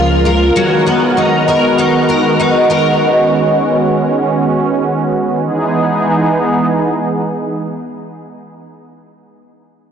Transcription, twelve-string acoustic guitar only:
Already playing: G#3 C#4 F4 A#4
0.25 A#4
0.56 F#3
0.86 B3
1.17 D#4
1.48 A#4
1.78 D#4
2.09 A#4
2.40 D#4
2.70 A#4

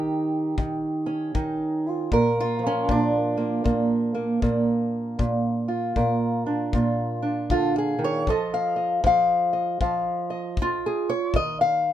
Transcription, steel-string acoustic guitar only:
Already playing: D#3 D#4 G4
0.58 D#3
1.06 C#4
1.35 D#3 D#4
1.89 F4
2.12 A#2 A#4
2.40 F4
2.59 F3
2.67 C#4
2.89 A#2 D4
3.37 A#3
3.64 A#2 A#3
4.15 A#3
4.42 A#2 A#3
5.19 A#2
5.68 F4
5.96 A#2 A#4
6.46 D4
6.74 A#2 F4
7.22 D4
7.51 D3 F4
7.78 G#4
7.99 D#3
8.04 C#5
8.28 F3 A4 D#5
8.54 F5
8.76 D#5
9.04 F3 F5
9.53 D#5
9.81 F3 F5
10.30 D#5
10.62 F4
10.86 G#4
11.09 C#5
11.34 D#3 D#5
11.61 F5

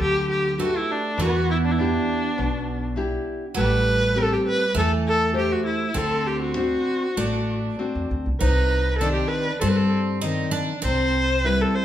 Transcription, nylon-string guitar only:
Already playing: D3
0.58 F#4 G4 B4
1.18 E3
1.79 D4 E4 G4
2.38 B2
2.96 D4 E4 G4
3.57 A3
4.16 C4 G4 A4
4.76 E3
5.33 G4 A4 C5
5.94 D3
6.56 C4 D4 F#4
7.17 A3
7.79 C4 D4 F#4
8.41 C3
9.01 D#3 C4 D4
9.62 G3
10.23 D#3 C4 D5
10.85 C3
11.44 G3 C4 E4

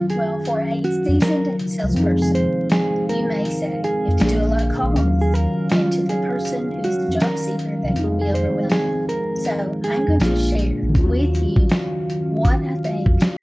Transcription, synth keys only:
Already playing: D#3 F#3 C#4 F5
1.89 F3
1.94 C4
1.99 D#4
2.03 G#4
4.18 A#2 A#3
4.23 D4 G#4
4.89 D#3
4.94 C#4
4.99 F5
5.04 F#3
7.89 F3
7.94 C4
7.99 D#4
8.04 G#4
10.18 A#2 A#3
10.23 D4 G#4
10.89 D#3
10.94 C#4
10.98 F4
11.03 F#4

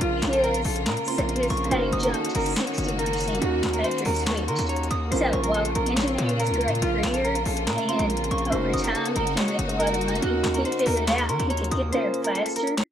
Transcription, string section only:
Already playing: C#3 A#3 F4
1.71 D#3 C#4 F#4
3.42 D#3
5.12 C#3 A#3 F4
8.52 D#4 F#4

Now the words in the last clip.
his his pay jumped 60% after he switched. So while engineering is a great career and over time you can make a lot of money, he figured out he could get there faster.